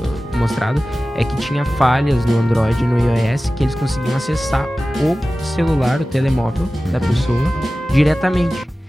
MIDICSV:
0, 0, Header, 1, 9, 480
1, 0, Start_track
1, 0, Tempo, 445434
1, 45, Time_signature, 4, 2, 24, 8
1, 9305, End_track
2, 0, Start_track
2, 0, Title_t, "Trumpet"
2, 0, Program_c, 0, 56
2, 361, Note_on_c, 0, 70, 87
2, 836, Note_on_c, 0, 68, 89
2, 852, Note_off_c, 0, 70, 0
2, 1508, Note_on_c, 0, 72, 96
2, 1524, Note_off_c, 0, 68, 0
2, 1995, Note_on_c, 0, 70, 96
2, 2011, Note_off_c, 0, 72, 0
2, 2178, Note_off_c, 0, 70, 0
2, 2185, Note_on_c, 0, 69, 59
2, 2291, Note_on_c, 0, 70, 86
2, 2307, Note_off_c, 0, 69, 0
2, 3720, Note_off_c, 0, 70, 0
2, 3897, Note_on_c, 0, 68, 92
2, 4207, Note_on_c, 0, 72, 95
2, 4224, Note_off_c, 0, 68, 0
2, 4674, Note_on_c, 0, 73, 102
2, 4690, Note_off_c, 0, 72, 0
2, 5152, Note_off_c, 0, 73, 0
2, 5162, Note_on_c, 0, 68, 92
2, 5642, Note_on_c, 0, 67, 81
2, 5658, Note_off_c, 0, 68, 0
2, 6596, Note_off_c, 0, 67, 0
2, 7563, Note_on_c, 0, 70, 89
2, 7640, Note_off_c, 0, 70, 0
2, 7735, Note_on_c, 0, 72, 97
2, 8528, Note_on_c, 0, 73, 102
2, 8544, Note_off_c, 0, 72, 0
2, 9173, Note_on_c, 0, 72, 95
2, 9189, Note_off_c, 0, 73, 0
2, 9305, Note_off_c, 0, 72, 0
2, 9305, End_track
3, 0, Start_track
3, 0, Title_t, "Horn section"
3, 0, Program_c, 1, 61
3, 47, Note_on_c, 1, 68, 71
3, 49, Note_on_c, 1, 60, 70
3, 50, Note_on_c, 1, 75, 78
3, 813, Note_off_c, 1, 68, 0
3, 814, Note_off_c, 1, 60, 0
3, 815, Note_off_c, 1, 75, 0
3, 992, Note_on_c, 1, 56, 67
3, 998, Note_on_c, 1, 73, 74
3, 999, Note_on_c, 1, 65, 70
3, 1469, Note_off_c, 1, 56, 0
3, 1472, Note_off_c, 1, 65, 0
3, 1472, Note_off_c, 1, 73, 0
3, 1788, Note_on_c, 1, 73, 86
3, 1790, Note_on_c, 1, 67, 79
3, 1791, Note_on_c, 1, 58, 76
3, 2729, Note_off_c, 1, 73, 0
3, 2730, Note_off_c, 1, 58, 0
3, 2730, Note_off_c, 1, 67, 0
3, 2924, Note_on_c, 1, 72, 82
3, 2928, Note_on_c, 1, 68, 73
3, 2929, Note_on_c, 1, 65, 72
3, 3692, Note_off_c, 1, 72, 0
3, 3694, Note_off_c, 1, 68, 0
3, 3695, Note_off_c, 1, 65, 0
3, 3881, Note_on_c, 1, 51, 74
3, 3882, Note_on_c, 1, 60, 69
3, 3882, Note_on_c, 1, 68, 83
3, 4651, Note_off_c, 1, 51, 0
3, 4651, Note_off_c, 1, 60, 0
3, 4651, Note_off_c, 1, 68, 0
3, 4840, Note_on_c, 1, 65, 73
3, 4843, Note_on_c, 1, 56, 70
3, 4845, Note_on_c, 1, 72, 82
3, 5314, Note_off_c, 1, 65, 0
3, 5315, Note_off_c, 1, 56, 0
3, 5316, Note_off_c, 1, 72, 0
3, 5623, Note_on_c, 1, 70, 91
3, 5624, Note_on_c, 1, 63, 81
3, 5628, Note_on_c, 1, 55, 80
3, 6568, Note_off_c, 1, 63, 0
3, 6568, Note_off_c, 1, 70, 0
3, 6570, Note_off_c, 1, 55, 0
3, 6762, Note_on_c, 1, 68, 75
3, 6767, Note_on_c, 1, 60, 70
3, 6768, Note_on_c, 1, 53, 70
3, 7062, Note_off_c, 1, 68, 0
3, 7065, Note_off_c, 1, 53, 0
3, 7065, Note_off_c, 1, 60, 0
3, 7252, Note_on_c, 1, 51, 76
3, 7255, Note_on_c, 1, 58, 70
3, 7255, Note_on_c, 1, 67, 79
3, 7547, Note_off_c, 1, 51, 0
3, 7548, Note_off_c, 1, 58, 0
3, 7549, Note_off_c, 1, 67, 0
3, 9305, End_track
4, 0, Start_track
4, 0, Title_t, "Clean electric guitar"
4, 0, Program_c, 2, 27
4, 5148, Note_on_c, 2, 63, 72
4, 5154, Note_on_c, 2, 60, 58
4, 5317, Note_off_c, 2, 63, 0
4, 5320, Note_off_c, 2, 60, 0
4, 5323, Note_on_c, 2, 65, 85
4, 5331, Note_on_c, 2, 61, 69
4, 5612, Note_off_c, 2, 65, 0
4, 5617, Note_off_c, 2, 61, 0
4, 5633, Note_on_c, 2, 67, 72
4, 5642, Note_on_c, 2, 63, 57
4, 6256, Note_off_c, 2, 67, 0
4, 6261, Note_off_c, 2, 63, 0
4, 9305, End_track
5, 0, Start_track
5, 0, Title_t, "Upright piano"
5, 0, Program_c, 3, 0
5, 38, Note_on_c, 3, 51, 80
5, 45, Note_on_c, 3, 56, 69
5, 45, Note_on_c, 3, 58, 59
5, 51, Note_on_c, 3, 68, 87
5, 101, Note_on_c, 3, 60, 76
5, 118, Note_off_c, 3, 58, 0
5, 450, Note_off_c, 3, 51, 0
5, 453, Note_off_c, 3, 56, 0
5, 456, Note_off_c, 3, 68, 0
5, 482, Note_off_c, 3, 60, 0
5, 517, Note_on_c, 3, 51, 63
5, 523, Note_on_c, 3, 56, 60
5, 526, Note_on_c, 3, 60, 62
5, 536, Note_on_c, 3, 68, 74
5, 859, Note_off_c, 3, 51, 0
5, 862, Note_off_c, 3, 56, 0
5, 863, Note_off_c, 3, 60, 0
5, 868, Note_off_c, 3, 68, 0
5, 905, Note_on_c, 3, 51, 71
5, 911, Note_on_c, 3, 56, 64
5, 918, Note_on_c, 3, 60, 64
5, 922, Note_on_c, 3, 68, 75
5, 999, Note_off_c, 3, 51, 0
5, 1002, Note_off_c, 3, 56, 0
5, 1006, Note_off_c, 3, 60, 0
5, 1008, Note_off_c, 3, 68, 0
5, 1291, Note_on_c, 3, 53, 66
5, 1298, Note_on_c, 3, 56, 62
5, 1305, Note_on_c, 3, 61, 59
5, 1311, Note_on_c, 3, 68, 78
5, 1657, Note_off_c, 3, 53, 0
5, 1660, Note_off_c, 3, 56, 0
5, 1664, Note_off_c, 3, 61, 0
5, 1667, Note_off_c, 3, 68, 0
5, 1774, Note_on_c, 3, 51, 70
5, 1782, Note_on_c, 3, 55, 64
5, 1783, Note_on_c, 3, 58, 64
5, 1791, Note_on_c, 3, 65, 63
5, 1832, Note_off_c, 3, 65, 0
5, 1849, Note_on_c, 3, 67, 80
5, 2331, Note_off_c, 3, 51, 0
5, 2335, Note_off_c, 3, 55, 0
5, 2336, Note_off_c, 3, 58, 0
5, 2369, Note_off_c, 3, 67, 0
5, 2436, Note_on_c, 3, 51, 66
5, 2441, Note_on_c, 3, 55, 61
5, 2448, Note_on_c, 3, 58, 60
5, 2449, Note_on_c, 3, 67, 71
5, 2778, Note_off_c, 3, 51, 0
5, 2781, Note_off_c, 3, 55, 0
5, 2785, Note_off_c, 3, 58, 0
5, 2785, Note_off_c, 3, 67, 0
5, 2828, Note_on_c, 3, 51, 85
5, 2831, Note_on_c, 3, 55, 77
5, 2839, Note_on_c, 3, 67, 92
5, 2840, Note_on_c, 3, 58, 74
5, 2921, Note_off_c, 3, 51, 0
5, 2922, Note_off_c, 3, 55, 0
5, 2926, Note_off_c, 3, 58, 0
5, 2926, Note_off_c, 3, 67, 0
5, 3218, Note_on_c, 3, 53, 76
5, 3231, Note_on_c, 3, 60, 75
5, 3236, Note_on_c, 3, 68, 95
5, 3581, Note_off_c, 3, 53, 0
5, 3587, Note_off_c, 3, 60, 0
5, 3590, Note_off_c, 3, 68, 0
5, 3696, Note_on_c, 3, 53, 78
5, 3699, Note_on_c, 3, 56, 72
5, 3705, Note_on_c, 3, 60, 71
5, 3716, Note_on_c, 3, 68, 86
5, 3843, Note_off_c, 3, 53, 0
5, 3845, Note_off_c, 3, 56, 0
5, 3848, Note_off_c, 3, 60, 0
5, 3853, Note_off_c, 3, 68, 0
5, 3868, Note_on_c, 3, 51, 72
5, 3874, Note_on_c, 3, 56, 63
5, 3880, Note_on_c, 3, 60, 65
5, 3889, Note_on_c, 3, 68, 74
5, 4285, Note_off_c, 3, 51, 0
5, 4289, Note_off_c, 3, 56, 0
5, 4291, Note_off_c, 3, 60, 0
5, 4296, Note_off_c, 3, 68, 0
5, 4351, Note_on_c, 3, 51, 66
5, 4361, Note_on_c, 3, 56, 65
5, 4363, Note_on_c, 3, 60, 62
5, 4374, Note_on_c, 3, 68, 74
5, 4697, Note_off_c, 3, 51, 0
5, 4701, Note_off_c, 3, 56, 0
5, 4703, Note_off_c, 3, 60, 0
5, 4708, Note_off_c, 3, 68, 0
5, 4736, Note_on_c, 3, 51, 72
5, 4742, Note_on_c, 3, 56, 67
5, 4749, Note_on_c, 3, 60, 67
5, 4752, Note_on_c, 3, 68, 82
5, 4835, Note_off_c, 3, 51, 0
5, 4838, Note_off_c, 3, 56, 0
5, 4842, Note_off_c, 3, 60, 0
5, 4843, Note_off_c, 3, 68, 0
5, 5137, Note_on_c, 3, 53, 71
5, 5144, Note_on_c, 3, 56, 60
5, 5144, Note_on_c, 3, 61, 60
5, 5157, Note_on_c, 3, 68, 76
5, 5501, Note_off_c, 3, 53, 0
5, 5504, Note_off_c, 3, 56, 0
5, 5504, Note_off_c, 3, 61, 0
5, 5511, Note_off_c, 3, 68, 0
5, 5630, Note_on_c, 3, 51, 70
5, 5637, Note_on_c, 3, 55, 65
5, 5639, Note_on_c, 3, 58, 64
5, 5642, Note_on_c, 3, 66, 67
5, 5678, Note_off_c, 3, 66, 0
5, 5699, Note_on_c, 3, 67, 82
5, 6181, Note_off_c, 3, 51, 0
5, 6185, Note_off_c, 3, 55, 0
5, 6186, Note_off_c, 3, 58, 0
5, 6215, Note_off_c, 3, 67, 0
5, 6277, Note_on_c, 3, 51, 80
5, 6283, Note_on_c, 3, 55, 75
5, 6284, Note_on_c, 3, 58, 77
5, 6291, Note_on_c, 3, 60, 88
5, 6620, Note_off_c, 3, 51, 0
5, 6623, Note_off_c, 3, 55, 0
5, 6624, Note_off_c, 3, 58, 0
5, 6627, Note_off_c, 3, 60, 0
5, 6668, Note_on_c, 3, 51, 82
5, 6677, Note_on_c, 3, 55, 74
5, 6680, Note_on_c, 3, 58, 77
5, 6686, Note_on_c, 3, 70, 92
5, 6762, Note_off_c, 3, 51, 0
5, 6766, Note_off_c, 3, 55, 0
5, 6768, Note_off_c, 3, 58, 0
5, 6771, Note_off_c, 3, 70, 0
5, 7055, Note_on_c, 3, 53, 80
5, 7061, Note_on_c, 3, 56, 70
5, 7064, Note_on_c, 3, 60, 73
5, 7071, Note_on_c, 3, 68, 86
5, 7240, Note_off_c, 3, 53, 0
5, 7243, Note_off_c, 3, 56, 0
5, 7244, Note_off_c, 3, 60, 0
5, 7248, Note_off_c, 3, 68, 0
5, 7541, Note_on_c, 3, 51, 78
5, 7547, Note_on_c, 3, 55, 74
5, 7552, Note_on_c, 3, 58, 71
5, 7555, Note_on_c, 3, 67, 81
5, 7687, Note_off_c, 3, 51, 0
5, 7690, Note_off_c, 3, 55, 0
5, 7693, Note_off_c, 3, 58, 0
5, 7694, Note_off_c, 3, 67, 0
5, 7709, Note_on_c, 3, 53, 68
5, 7711, Note_on_c, 3, 60, 62
5, 7720, Note_on_c, 3, 61, 64
5, 7726, Note_on_c, 3, 68, 74
5, 8056, Note_off_c, 3, 53, 0
5, 8058, Note_off_c, 3, 60, 0
5, 8062, Note_off_c, 3, 61, 0
5, 8065, Note_off_c, 3, 68, 0
5, 8113, Note_on_c, 3, 53, 72
5, 8121, Note_on_c, 3, 60, 65
5, 8123, Note_on_c, 3, 61, 61
5, 8127, Note_on_c, 3, 63, 75
5, 8416, Note_off_c, 3, 53, 0
5, 8420, Note_off_c, 3, 60, 0
5, 8421, Note_off_c, 3, 61, 0
5, 8423, Note_off_c, 3, 63, 0
5, 8501, Note_on_c, 3, 53, 65
5, 8504, Note_on_c, 3, 60, 57
5, 8511, Note_on_c, 3, 61, 58
5, 8519, Note_on_c, 3, 68, 72
5, 8743, Note_off_c, 3, 53, 0
5, 8744, Note_off_c, 3, 60, 0
5, 8748, Note_off_c, 3, 61, 0
5, 8752, Note_off_c, 3, 68, 0
5, 8824, Note_on_c, 3, 53, 72
5, 8838, Note_on_c, 3, 56, 67
5, 8839, Note_on_c, 3, 61, 62
5, 8842, Note_on_c, 3, 68, 78
5, 9190, Note_off_c, 3, 53, 0
5, 9196, Note_off_c, 3, 56, 0
5, 9197, Note_off_c, 3, 61, 0
5, 9199, Note_off_c, 3, 68, 0
5, 9305, End_track
6, 0, Start_track
6, 0, Title_t, "Tonewheel organ"
6, 0, Program_c, 4, 16
6, 7729, Note_on_c, 4, 53, 62
6, 7730, Note_on_c, 4, 49, 58
6, 7732, Note_on_c, 4, 68, 69
6, 9305, Note_off_c, 4, 49, 0
6, 9305, Note_off_c, 4, 53, 0
6, 9305, Note_off_c, 4, 68, 0
6, 9305, End_track
7, 0, Start_track
7, 0, Title_t, "Fingered electric bass"
7, 0, Program_c, 5, 33
7, 45, Note_on_c, 5, 32, 84
7, 378, Note_off_c, 5, 32, 0
7, 432, Note_on_c, 5, 34, 75
7, 509, Note_off_c, 5, 34, 0
7, 827, Note_on_c, 5, 36, 88
7, 978, Note_off_c, 5, 36, 0
7, 1004, Note_on_c, 5, 37, 92
7, 1133, Note_off_c, 5, 37, 0
7, 1304, Note_on_c, 5, 37, 80
7, 1456, Note_off_c, 5, 37, 0
7, 1788, Note_on_c, 5, 39, 94
7, 2271, Note_off_c, 5, 39, 0
7, 2356, Note_on_c, 5, 37, 85
7, 2431, Note_off_c, 5, 37, 0
7, 2743, Note_on_c, 5, 39, 83
7, 2896, Note_off_c, 5, 39, 0
7, 2926, Note_on_c, 5, 41, 95
7, 3055, Note_off_c, 5, 41, 0
7, 3226, Note_on_c, 5, 43, 88
7, 3635, Note_off_c, 5, 43, 0
7, 3710, Note_on_c, 5, 33, 82
7, 3860, Note_off_c, 5, 33, 0
7, 3885, Note_on_c, 5, 32, 94
7, 4218, Note_off_c, 5, 32, 0
7, 4275, Note_on_c, 5, 34, 82
7, 4351, Note_off_c, 5, 34, 0
7, 4667, Note_on_c, 5, 36, 90
7, 4818, Note_off_c, 5, 36, 0
7, 4843, Note_on_c, 5, 37, 95
7, 4973, Note_off_c, 5, 37, 0
7, 5147, Note_on_c, 5, 37, 84
7, 5427, Note_off_c, 5, 37, 0
7, 5630, Note_on_c, 5, 39, 93
7, 5702, Note_off_c, 5, 39, 0
7, 5708, Note_on_c, 5, 41, 75
7, 5787, Note_off_c, 5, 41, 0
7, 5809, Note_on_c, 5, 39, 102
7, 6141, Note_off_c, 5, 39, 0
7, 6194, Note_on_c, 5, 41, 89
7, 6271, Note_off_c, 5, 41, 0
7, 6583, Note_on_c, 5, 43, 84
7, 6737, Note_off_c, 5, 43, 0
7, 6766, Note_on_c, 5, 41, 89
7, 6896, Note_off_c, 5, 41, 0
7, 7062, Note_on_c, 5, 41, 75
7, 7216, Note_off_c, 5, 41, 0
7, 7242, Note_on_c, 5, 39, 85
7, 7374, Note_off_c, 5, 39, 0
7, 7550, Note_on_c, 5, 38, 81
7, 7701, Note_off_c, 5, 38, 0
7, 7726, Note_on_c, 5, 37, 88
7, 8060, Note_off_c, 5, 37, 0
7, 8119, Note_on_c, 5, 39, 77
7, 8194, Note_off_c, 5, 39, 0
7, 8504, Note_on_c, 5, 41, 92
7, 8657, Note_off_c, 5, 41, 0
7, 8982, Note_on_c, 5, 43, 73
7, 9305, Note_off_c, 5, 43, 0
7, 9305, End_track
8, 0, Start_track
8, 0, Title_t, "Muted fingered electric bass strokes"
8, 678, Note_on_c, 9, 29, 45
8, 786, Note_off_c, 9, 29, 0
8, 1632, Note_on_c, 9, 29, 43
8, 1740, Note_off_c, 9, 29, 0
8, 2602, Note_on_c, 9, 29, 45
8, 2710, Note_off_c, 9, 29, 0
8, 3084, Note_on_c, 9, 29, 43
8, 3192, Note_off_c, 9, 29, 0
8, 4514, Note_on_c, 9, 29, 41
8, 4622, Note_off_c, 9, 29, 0
8, 6437, Note_on_c, 9, 29, 43
8, 6545, Note_off_c, 9, 29, 0
8, 8360, Note_on_c, 9, 29, 44
8, 8467, Note_off_c, 9, 29, 0
8, 8827, Note_on_c, 9, 29, 44
8, 8935, Note_off_c, 9, 29, 0
8, 9305, End_track
9, 0, Start_track
9, 0, Title_t, "Drums"
9, 48, Note_on_c, 9, 36, 106
9, 49, Note_on_c, 9, 42, 82
9, 155, Note_off_c, 9, 36, 0
9, 157, Note_off_c, 9, 42, 0
9, 353, Note_on_c, 9, 36, 81
9, 356, Note_on_c, 9, 42, 64
9, 461, Note_off_c, 9, 36, 0
9, 464, Note_off_c, 9, 42, 0
9, 525, Note_on_c, 9, 42, 77
9, 541, Note_on_c, 9, 38, 108
9, 633, Note_off_c, 9, 42, 0
9, 648, Note_off_c, 9, 38, 0
9, 825, Note_on_c, 9, 36, 85
9, 826, Note_on_c, 9, 42, 69
9, 834, Note_on_c, 9, 38, 31
9, 933, Note_off_c, 9, 36, 0
9, 934, Note_off_c, 9, 42, 0
9, 942, Note_off_c, 9, 38, 0
9, 1005, Note_on_c, 9, 42, 86
9, 1006, Note_on_c, 9, 36, 81
9, 1113, Note_off_c, 9, 36, 0
9, 1113, Note_off_c, 9, 42, 0
9, 1304, Note_on_c, 9, 36, 77
9, 1313, Note_on_c, 9, 42, 67
9, 1400, Note_off_c, 9, 42, 0
9, 1400, Note_on_c, 9, 42, 41
9, 1412, Note_off_c, 9, 36, 0
9, 1476, Note_off_c, 9, 42, 0
9, 1476, Note_on_c, 9, 42, 81
9, 1486, Note_on_c, 9, 38, 91
9, 1583, Note_off_c, 9, 42, 0
9, 1594, Note_off_c, 9, 38, 0
9, 1788, Note_on_c, 9, 36, 93
9, 1791, Note_on_c, 9, 46, 46
9, 1895, Note_off_c, 9, 36, 0
9, 1899, Note_off_c, 9, 46, 0
9, 1959, Note_on_c, 9, 42, 78
9, 2067, Note_off_c, 9, 42, 0
9, 2272, Note_on_c, 9, 36, 81
9, 2272, Note_on_c, 9, 42, 64
9, 2276, Note_on_c, 9, 38, 30
9, 2379, Note_off_c, 9, 42, 0
9, 2380, Note_off_c, 9, 36, 0
9, 2384, Note_off_c, 9, 38, 0
9, 2444, Note_on_c, 9, 42, 74
9, 2460, Note_on_c, 9, 38, 107
9, 2552, Note_off_c, 9, 42, 0
9, 2568, Note_off_c, 9, 38, 0
9, 2746, Note_on_c, 9, 42, 68
9, 2854, Note_off_c, 9, 42, 0
9, 2926, Note_on_c, 9, 36, 85
9, 2931, Note_on_c, 9, 42, 88
9, 3034, Note_off_c, 9, 36, 0
9, 3039, Note_off_c, 9, 42, 0
9, 3227, Note_on_c, 9, 36, 80
9, 3239, Note_on_c, 9, 42, 68
9, 3334, Note_off_c, 9, 36, 0
9, 3347, Note_off_c, 9, 42, 0
9, 3405, Note_on_c, 9, 42, 79
9, 3416, Note_on_c, 9, 38, 88
9, 3513, Note_off_c, 9, 42, 0
9, 3523, Note_off_c, 9, 38, 0
9, 3711, Note_on_c, 9, 36, 87
9, 3713, Note_on_c, 9, 42, 63
9, 3819, Note_off_c, 9, 36, 0
9, 3821, Note_off_c, 9, 42, 0
9, 3887, Note_on_c, 9, 36, 99
9, 3889, Note_on_c, 9, 42, 77
9, 3994, Note_off_c, 9, 36, 0
9, 3996, Note_off_c, 9, 42, 0
9, 4193, Note_on_c, 9, 36, 82
9, 4195, Note_on_c, 9, 42, 69
9, 4301, Note_off_c, 9, 36, 0
9, 4303, Note_off_c, 9, 42, 0
9, 4371, Note_on_c, 9, 42, 77
9, 4387, Note_on_c, 9, 38, 106
9, 4479, Note_off_c, 9, 42, 0
9, 4495, Note_off_c, 9, 38, 0
9, 4667, Note_on_c, 9, 36, 81
9, 4673, Note_on_c, 9, 42, 68
9, 4681, Note_on_c, 9, 38, 31
9, 4774, Note_off_c, 9, 36, 0
9, 4781, Note_off_c, 9, 42, 0
9, 4789, Note_off_c, 9, 38, 0
9, 4847, Note_on_c, 9, 36, 81
9, 4850, Note_on_c, 9, 42, 90
9, 4955, Note_off_c, 9, 36, 0
9, 4957, Note_off_c, 9, 42, 0
9, 5146, Note_on_c, 9, 36, 83
9, 5161, Note_on_c, 9, 42, 67
9, 5254, Note_off_c, 9, 36, 0
9, 5269, Note_off_c, 9, 42, 0
9, 5325, Note_on_c, 9, 42, 84
9, 5336, Note_on_c, 9, 38, 92
9, 5433, Note_off_c, 9, 42, 0
9, 5443, Note_off_c, 9, 38, 0
9, 5629, Note_on_c, 9, 36, 99
9, 5630, Note_on_c, 9, 46, 48
9, 5726, Note_on_c, 9, 42, 46
9, 5737, Note_off_c, 9, 36, 0
9, 5738, Note_off_c, 9, 46, 0
9, 5808, Note_off_c, 9, 42, 0
9, 5808, Note_on_c, 9, 42, 73
9, 5916, Note_off_c, 9, 42, 0
9, 6114, Note_on_c, 9, 36, 84
9, 6118, Note_on_c, 9, 42, 65
9, 6122, Note_on_c, 9, 38, 31
9, 6221, Note_off_c, 9, 36, 0
9, 6226, Note_off_c, 9, 42, 0
9, 6230, Note_off_c, 9, 38, 0
9, 6290, Note_on_c, 9, 42, 79
9, 6306, Note_on_c, 9, 38, 109
9, 6398, Note_off_c, 9, 42, 0
9, 6414, Note_off_c, 9, 38, 0
9, 6595, Note_on_c, 9, 42, 66
9, 6703, Note_off_c, 9, 42, 0
9, 6768, Note_on_c, 9, 36, 82
9, 6773, Note_on_c, 9, 42, 88
9, 6875, Note_off_c, 9, 36, 0
9, 6881, Note_off_c, 9, 42, 0
9, 7066, Note_on_c, 9, 36, 83
9, 7073, Note_on_c, 9, 42, 68
9, 7165, Note_off_c, 9, 42, 0
9, 7165, Note_on_c, 9, 42, 42
9, 7173, Note_off_c, 9, 36, 0
9, 7253, Note_on_c, 9, 38, 51
9, 7273, Note_off_c, 9, 42, 0
9, 7361, Note_off_c, 9, 38, 0
9, 7557, Note_on_c, 9, 38, 82
9, 7650, Note_off_c, 9, 38, 0
9, 7650, Note_on_c, 9, 38, 79
9, 7726, Note_on_c, 9, 36, 97
9, 7726, Note_on_c, 9, 49, 80
9, 7758, Note_off_c, 9, 38, 0
9, 7834, Note_off_c, 9, 36, 0
9, 7834, Note_off_c, 9, 49, 0
9, 8033, Note_on_c, 9, 36, 84
9, 8036, Note_on_c, 9, 42, 64
9, 8041, Note_on_c, 9, 38, 33
9, 8140, Note_off_c, 9, 36, 0
9, 8144, Note_off_c, 9, 42, 0
9, 8148, Note_off_c, 9, 38, 0
9, 8209, Note_on_c, 9, 42, 77
9, 8225, Note_on_c, 9, 38, 106
9, 8317, Note_off_c, 9, 42, 0
9, 8333, Note_off_c, 9, 38, 0
9, 8505, Note_on_c, 9, 36, 89
9, 8510, Note_on_c, 9, 42, 69
9, 8613, Note_off_c, 9, 36, 0
9, 8618, Note_off_c, 9, 42, 0
9, 8685, Note_on_c, 9, 36, 77
9, 8688, Note_on_c, 9, 42, 93
9, 8793, Note_off_c, 9, 36, 0
9, 8796, Note_off_c, 9, 42, 0
9, 8985, Note_on_c, 9, 36, 82
9, 8997, Note_on_c, 9, 42, 73
9, 9092, Note_off_c, 9, 36, 0
9, 9105, Note_off_c, 9, 42, 0
9, 9165, Note_on_c, 9, 42, 82
9, 9176, Note_on_c, 9, 38, 87
9, 9273, Note_off_c, 9, 42, 0
9, 9284, Note_off_c, 9, 38, 0
9, 9305, End_track
0, 0, End_of_file